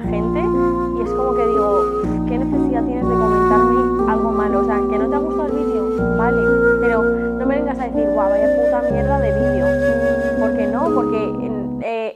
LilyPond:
<<
  \new Staff \with { instrumentName = "Alto flute" } { \time 3/4 \key bes \minor \tempo 4 = 61 f'4 aes'4 ees'4 | ges'4 g'4. a'8 | bes'4. r8 d''4 | des''2 aes'8 r8 | }
  \new Staff \with { instrumentName = "Grand piano" } { \time 3/4 \key bes \minor bes,,8 c'8 bes8 c'8 bes,,8 <des' ges'>8 | bes,,8 ces'8 a8 ces'8 c'8 ces'8 | bes,,8 c'8 bes8 c'8 d'8 c'8 | des,8 ces'8 bes8 ces'8 ees'8 ces'8 | }
>>